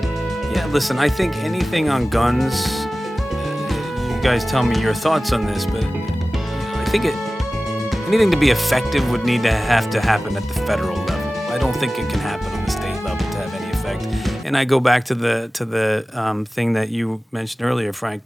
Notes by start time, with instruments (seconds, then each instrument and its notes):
Already playing: string section E4 E5
0.03 fingered electric bass A1, clean electric guitar E4 G#4 C#5, flugelhorn B4, kick, closed hi-hat
0.16 closed hi-hat
0.30 muted clean electric guitar stroke, closed hi-hat, muted conga, high conga
0.42 fingered electric bass C#2, clean electric guitar E4 G#4 C#5, closed hi-hat
0.55 fingered electric bass A1, clean electric guitar E4 G#4 C#5, kick, snare, clap, high conga
0.68 muted clean electric guitar stroke, closed hi-hat
0.80 flugelhorn A4, muted clean electric guitar stroke, open hi-hat, high conga, low conga
0.95 clean electric guitar E4 G#4 C#5, snare, closed hi-hat
1.08 muted clean electric guitar stroke, kick, closed hi-hat, muted conga
1.21 fingered electric bass A1, clean electric guitar E4 G#4 C#5, closed hi-hat
1.34 fingered electric bass A2, clean electric guitar E4 G#4 C#5, string section A4 A5, closed hi-hat
1.48 muted clean electric guitar stroke, closed hi-hat, high conga
1.61 fingered electric bass A2, muted clean electric guitar stroke, kick, snare, clap
1.74 clean electric guitar E4 G#4 C#5, closed hi-hat, low conga
1.87 fingered electric bass G#2, muted clean electric guitar stroke, open hi-hat, high conga
2.01 fingered electric bass C#2, muted clean electric guitar stroke, closed hi-hat
2.13 fingered electric bass D2, clean electric guitar E4 F#4 B4, string section F#4 F#5, flugelhorn A4, kick, closed hi-hat
2.27 closed hi-hat
2.40 muted clean electric guitar stroke, closed hi-hat, muted conga, high conga
2.52 fingered electric bass F#2, clean electric guitar E4 F#4 B4, closed hi-hat
2.65 fingered electric bass D2, clean electric guitar E4 F#4 B4, kick, snare, clap, muted conga, high conga
2.79 muted clean electric guitar stroke, closed hi-hat
2.91 string section G#4 G#5, muted clean electric guitar stroke, open hi-hat, muted conga, high conga, low conga
3.04 clean electric guitar E4 F#4 B4, closed hi-hat
3.17 flugelhorn C#5, muted clean electric guitar stroke, kick, closed hi-hat, muted conga
3.30 fingered electric bass D2, clean electric guitar E4 F#4 B4, closed hi-hat
3.44 fingered electric bass D3, clean electric guitar E4 F#4 B4, closed hi-hat
3.57 muted clean electric guitar stroke, closed hi-hat, high conga
3.69 fingered electric bass D3, clean electric guitar E4 F#4 B4, flugelhorn B4, kick, snare, clap
3.83 muted clean electric guitar stroke, closed hi-hat, low conga
3.96 fingered electric bass F#1, string section A3 A5, muted clean electric guitar stroke, open hi-hat, high conga
4.10 fingered electric bass F1, clean electric guitar A3 E4 G#4, closed hi-hat
4.22 fingered electric bass F#1, clean electric guitar A3 E4 G#4, flugelhorn A4, kick, closed hi-hat, muted conga
4.36 closed hi-hat
4.49 muted clean electric guitar stroke, closed hi-hat, muted conga, high conga
4.62 fingered electric bass C#2, clean electric guitar A3 E4 G#4, closed hi-hat
4.76 fingered electric bass A1, clean electric guitar A3 E4 G#4, kick, snare, clap, muted conga, high conga
4.89 muted clean electric guitar stroke, closed hi-hat
5.02 flugelhorn G#4, muted clean electric guitar stroke, open hi-hat, high conga, low conga
5.14 clean electric guitar A3 E4 G#4, snare, closed hi-hat
5.28 muted clean electric guitar stroke, kick, closed hi-hat, muted conga
5.42 fingered electric bass F#1, clean electric guitar A3 E4 G#4, closed hi-hat
5.55 fingered electric bass F#2, clean electric guitar A3 E4 G#4, string section B4 B5, closed hi-hat, muted conga
5.68 muted clean electric guitar stroke, kick, closed hi-hat, high conga
5.81 fingered electric bass F#2, muted clean electric guitar stroke, kick, clap, high tom
5.95 clean electric guitar A3 E4 G#4, low conga
6.07 fingered electric bass E2, muted clean electric guitar stroke, mid tom, muted conga, high conga
6.21 muted clean electric guitar stroke, floor tom
6.33 fingered electric bass A1, clean electric guitar E4 G#4 C#5, flugelhorn A4, string section C#5 C#6, kick, crash, muted conga
6.47 closed hi-hat
6.60 muted clean electric guitar stroke, closed hi-hat, high conga
6.73 fingered electric bass C#2, clean electric guitar E4 G#4 C#5, closed hi-hat
6.86 fingered electric bass A1, clean electric guitar E4 G#4 C#5, kick, snare, clap
6.99 muted clean electric guitar stroke, closed hi-hat
7.12 muted clean electric guitar stroke, open hi-hat, muted conga, high conga, low conga
7.25 clean electric guitar E4 G#4 C#5, snare, closed hi-hat
7.39 flugelhorn C#5, muted clean electric guitar stroke, kick, closed hi-hat
7.52 fingered electric bass A1, clean electric guitar E4 G#4 C#5, closed hi-hat
7.66 fingered electric bass A2, clean electric guitar E4 G#4 C#5, closed hi-hat
7.79 muted clean electric guitar stroke, closed hi-hat, high conga
7.92 fingered electric bass A2, clean electric guitar E4 G#4 C#5, flugelhorn B4, kick, snare, clap
8.05 muted clean electric guitar stroke, closed hi-hat, low conga
8.19 fingered electric bass G#2, muted clean electric guitar stroke, open hi-hat, muted conga, high conga
8.32 fingered electric bass G#1, clean electric guitar E4 G#4 C#5, closed hi-hat
8.45 fingered electric bass A1, clean electric guitar E4 G#4 C#5, flugelhorn B4, kick, closed hi-hat, muted conga
8.59 closed hi-hat
8.72 muted clean electric guitar stroke, closed hi-hat, muted conga, high conga
8.84 fingered electric bass C#2, clean electric guitar E4 G#4 C#5, closed hi-hat
8.98 fingered electric bass A1, clean electric guitar E4 G#4 C#5, kick, snare, clap, muted conga, high conga
9.10 muted clean electric guitar stroke, closed hi-hat
9.24 flugelhorn A4, muted clean electric guitar stroke, open hi-hat, high conga, low conga
9.36 clean electric guitar E4 G#4 C#5, snare, closed hi-hat
9.51 kick, closed hi-hat, muted conga
9.62 fingered electric bass A1, clean electric guitar E4 G#4 C#5, closed hi-hat
9.77 fingered electric bass A2, clean electric guitar E4 G#4 C#5, string section B4 B5, closed hi-hat, muted conga
9.90 muted clean electric guitar stroke, closed hi-hat, high conga
10.04 fingered electric bass A2, muted clean electric guitar stroke, kick, snare, clap
10.16 clean electric guitar E4 G#4 C#5, closed hi-hat, low conga
10.29 fingered electric bass G#2, muted clean electric guitar stroke, open hi-hat, muted conga, high conga
10.43 fingered electric bass C#2, muted clean electric guitar stroke, closed hi-hat
10.56 fingered electric bass D2, clean electric guitar E4 F#4 B4, string section A4 A5, flugelhorn B4, kick, closed hi-hat, muted conga
10.70 flugelhorn C#5, closed hi-hat
10.82 muted clean electric guitar stroke, closed hi-hat, high conga
10.95 fingered electric bass F#2, clean electric guitar E4 F#4 B4, closed hi-hat
11.08 fingered electric bass D2, clean electric guitar E4 F#4 B4, flugelhorn D5, kick, snare, clap, muted conga, high conga
11.21 muted clean electric guitar stroke, closed hi-hat
11.34 muted clean electric guitar stroke, open hi-hat, high conga, low conga
11.47 clean electric guitar E4 F#4 B4, snare, closed hi-hat
11.60 flugelhorn B4, muted clean electric guitar stroke, muted fingered electric bass stroke, kick, closed hi-hat
11.73 fingered electric bass D3, clean electric guitar E4 F#4 B4, closed hi-hat
11.87 clean electric guitar E4 F#4 B4, closed hi-hat, muted conga
12.00 fingered electric bass D2, muted clean electric guitar stroke, closed hi-hat, high conga
12.14 fingered electric bass D3, clean electric guitar E4 F#4 B4, flugelhorn A4, kick, snare, clap
12.27 muted clean electric guitar stroke, closed hi-hat, low conga
12.41 fingered electric bass F#1, string section G#4 G#5, muted clean electric guitar stroke, open hi-hat, muted conga, high conga
12.53 fingered electric bass F1, clean electric guitar A3 E4 G#4, closed hi-hat
12.67 fingered electric bass F#1, clean electric guitar A3 E4 G#4, flugelhorn F#4, kick, closed hi-hat
12.82 closed hi-hat
12.94 flugelhorn G#4, muted clean electric guitar stroke, closed hi-hat, muted conga, high conga
13.07 fingered electric bass C#2, clean electric guitar A3 E4 G#4, closed hi-hat
13.20 fingered electric bass A1, clean electric guitar A3 E4 G#4, kick, snare, clap, high conga
13.34 muted clean electric guitar stroke, closed hi-hat
13.46 flugelhorn A4, muted clean electric guitar stroke, open hi-hat, high conga, low conga
13.59 clean electric guitar A3 E4 G#4, snare, closed hi-hat
13.72 fingered electric bass A1, string section F#4 F#5, muted clean electric guitar stroke, kick, closed hi-hat
13.85 fingered electric bass A1, clean electric guitar F#4 B4 C#5, closed hi-hat
13.98 fingered electric bass A2, clean electric guitar F#4 B4 C#5, closed hi-hat, muted conga
14.11 muted clean electric guitar stroke, kick, closed hi-hat, high conga
14.24 fingered electric bass A2, clean electric guitar F#4 B4 C#5, kick, snare, clap, muted conga
14.38 muted clean electric guitar stroke, closed hi-hat, low conga